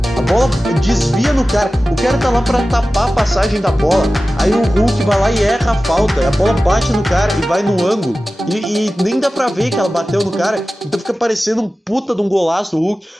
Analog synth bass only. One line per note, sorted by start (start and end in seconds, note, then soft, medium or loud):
0.00 0.13 A#1 medium
0.16 0.49 A#1 loud
0.52 0.63 A#1 medium
0.89 1.22 A#2 medium
1.25 1.58 A#1 medium
1.73 1.84 A#1 loud
2.10 2.43 A#1 medium
2.46 2.80 A#1 medium
2.83 3.16 F1 medium
3.19 3.52 A#1 medium
3.67 4.01 G#1 loud
4.04 4.37 G#1 medium
4.40 4.50 G#1 medium
4.76 5.09 G#2 medium
5.12 5.46 G#1 medium
5.60 5.71 G#1 medium
5.97 6.30 G#1 medium
6.33 6.67 G#1 medium
6.70 7.03 C2 medium
7.06 7.39 G#1 loud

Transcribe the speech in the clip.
A bola desvia no cara. O cara tá lá para tapar a passagem da bola. Aí o Hulk vai lá e erra a falta. A bola bate no cara e vai no ângulo. E, e, nem dá pra ver que ela bateu no cara. Então fica parecendo um puta de um golaço do Hulk.